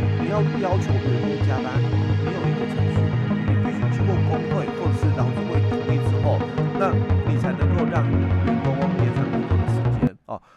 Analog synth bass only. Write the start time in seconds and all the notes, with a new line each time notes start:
0.02 G#2
0.20 B3
0.37 D#3
0.54 B3
0.72 G#2
0.89 G#2
1.06 B2
1.23 G#3
1.40 G#2
1.58 B3
1.75 B2
1.92 G#2
2.09 G#2
2.27 B3
2.44 D#3
2.61 B3
2.78 G#2
2.95 G#2
3.13 B2
3.30 G#3
3.47 G#2
3.65 B3
3.82 B2
3.99 G#2
4.16 G#2
4.33 B3
4.51 D#3
4.68 B3
4.85 G#2
5.02 G#2
5.20 B2
5.37 G#3
5.54 G#2
5.71 B3
5.89 B2
6.06 G#2
6.23 G#2
6.40 B3
6.58 D#3
6.75 B3
6.92 G#2
7.09 F#2
7.26 A#2
7.44 F#3
7.61 F#2
7.78 A#3
7.95 A#2
8.13 F#2
8.30 F#2
8.47 A#3
8.64 C#3
8.81 F#3
8.99 A#2
9.16 C#3
9.33 A#3
9.50 F#2
9.67 A#2
9.85 B2
10.02 D3